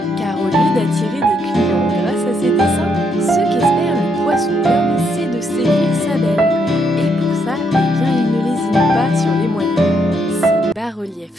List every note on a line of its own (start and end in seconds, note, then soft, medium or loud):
0.00 0.37 G3 soft
0.00 0.36 D4 soft
0.00 0.35 E4 soft
0.00 0.56 G5 medium
0.36 0.51 G3 soft
0.36 0.52 D4 soft
0.36 0.52 E4 soft
0.51 0.86 C3 medium
0.51 0.85 E3 medium
0.51 0.86 G3 medium
0.51 0.86 D4 medium
0.51 0.87 E4 medium
0.51 1.24 A5 medium
0.87 1.04 E3 soft
0.87 1.04 G3 soft
0.87 1.04 D4 soft
0.87 1.02 E4 soft
1.03 1.39 G3 soft
1.03 1.38 D4 soft
1.03 1.37 E4 soft
1.22 2.62 G#5 medium
1.38 1.54 G3 soft
1.38 1.53 D4 soft
1.38 1.54 E4 soft
1.54 1.89 F2 medium
1.54 1.89 C3 medium
1.54 1.88 F3 medium
1.54 1.88 G#3 medium
1.54 1.89 D4 medium
1.54 1.89 F4 medium
1.89 2.06 F3 medium
1.89 2.06 G#3 soft
1.89 2.06 D4 medium
1.89 2.05 F4 medium
2.06 2.42 F3 soft
2.06 2.41 G#3 soft
2.06 2.40 D4 soft
2.06 2.40 F4 soft
2.42 2.58 F3 soft
2.42 2.58 G#3 soft
2.42 2.58 D4 soft
2.42 2.58 F4 medium
2.59 2.92 F2 medium
2.59 2.93 C3 medium
2.59 2.93 F3 medium
2.59 2.93 G#3 medium
2.59 2.93 D4 medium
2.59 2.94 F4 medium
2.59 3.29 G5 medium
2.94 3.10 F3 soft
2.94 3.10 G#3 soft
2.94 3.10 D4 soft
2.94 3.10 F4 soft
3.11 3.45 F3 soft
3.11 3.45 G#3 soft
3.11 3.44 D4 soft
3.11 3.44 F4 soft
3.28 3.62 F5 medium
3.45 3.59 F3 soft
3.45 3.60 G#3 soft
3.45 3.59 D4 soft
3.45 3.60 F4 soft
3.59 3.94 F2 medium
3.59 3.94 C3 medium
3.59 3.94 F3 medium
3.59 3.94 G#3 medium
3.59 3.95 D4 medium
3.59 3.95 F4 medium
3.59 4.32 G#5 medium
3.95 4.12 F3 medium
3.95 4.12 G#3 medium
3.95 4.13 D4 medium
3.95 4.13 F4 medium
4.14 4.49 F3 soft
4.14 4.48 G#3 soft
4.14 4.47 D4 soft
4.14 4.47 F4 soft
4.32 4.66 G5 medium
4.48 4.63 F3 soft
4.48 4.63 G#3 soft
4.48 4.64 D4 soft
4.48 4.64 F4 soft
4.63 4.97 F2 medium
4.63 4.98 C3 medium
4.63 4.97 F3 medium
4.63 4.97 G#3 medium
4.63 4.97 D4 medium
4.63 4.98 F4 medium
4.63 5.37 F5 medium
4.98 5.15 F3 soft
4.98 5.15 G#3 soft
4.98 5.15 D4 soft
4.98 5.14 F4 soft
5.15 5.50 F3 soft
5.15 5.50 G#3 soft
5.15 5.49 D4 soft
5.15 5.48 F4 soft
5.49 5.64 F3 soft
5.49 5.64 G#3 soft
5.49 5.64 D4 soft
5.49 5.65 F4 soft
5.64 5.99 C3 medium
5.64 5.96 E3 medium
5.64 5.98 G3 medium
5.64 5.98 D4 medium
5.64 5.99 E4 medium
5.68 6.24 D5 medium
5.97 6.16 E3 soft
5.97 6.16 G3 medium
5.97 6.15 D4 medium
5.97 6.14 E4 medium
6.16 6.50 G3 soft
6.16 6.50 D4 soft
6.16 6.49 E4 soft
6.26 6.33 D5 medium
6.38 7.77 E5 medium
6.50 6.66 G3 soft
6.50 6.67 D4 soft
6.50 6.67 E4 soft
6.67 7.02 C3 medium
6.67 7.00 E3 medium
6.67 7.01 G3 medium
6.67 7.01 D4 medium
6.67 7.02 E4 medium
7.01 7.19 E3 soft
7.01 7.20 G3 soft
7.01 7.20 D4 soft
7.01 7.20 E4 soft
7.21 7.55 G3 soft
7.21 7.55 D4 soft
7.21 7.54 E4 soft
7.55 7.70 G3 soft
7.55 7.71 D4 soft
7.55 7.72 E4 soft
7.71 8.05 C3 medium
7.71 8.04 E3 medium
7.71 8.04 G3 medium
7.71 8.05 D4 medium
7.71 8.05 E4 medium
7.71 8.74 G5 medium
8.05 8.22 E3 medium
8.05 8.22 G3 medium
8.05 8.23 D4 medium
8.05 8.21 E4 medium
8.22 8.57 G3 soft
8.22 8.56 D4 soft
8.22 8.55 E4 soft
8.57 8.73 G3 soft
8.57 8.73 D4 soft
8.57 8.74 E4 soft
8.73 9.07 C3 medium
8.73 9.08 E3 medium
8.73 9.08 G3 medium
8.73 9.08 D4 medium
8.73 9.08 E4 medium
8.73 8.81 G5 medium
8.80 8.87 A5 medium
8.90 9.47 G5 medium
9.09 9.26 E3 soft
9.09 9.26 G3 soft
9.09 9.24 D4 soft
9.09 9.24 E4 medium
9.25 9.60 G3 soft
9.25 9.59 D4 soft
9.25 9.58 E4 soft
9.60 9.77 G3 soft
9.60 9.76 D4 soft
9.60 9.76 E4 medium
9.76 10.10 F2 medium
9.76 10.11 C3 medium
9.76 10.10 F3 medium
9.76 10.11 G#3 medium
9.76 10.11 D4 medium
9.76 10.11 F4 medium
9.76 10.47 D5 medium
10.12 10.28 F3 medium
10.12 10.28 G#3 medium
10.12 10.28 D4 medium
10.12 10.27 F4 medium
10.28 10.63 F3 soft
10.28 10.62 G#3 soft
10.28 10.62 D4 soft
10.28 10.61 F4 soft
10.43 10.72 E5 medium
10.62 10.72 F3 soft
10.62 10.72 G#3 soft
10.62 10.72 D4 medium
10.62 10.72 F4 medium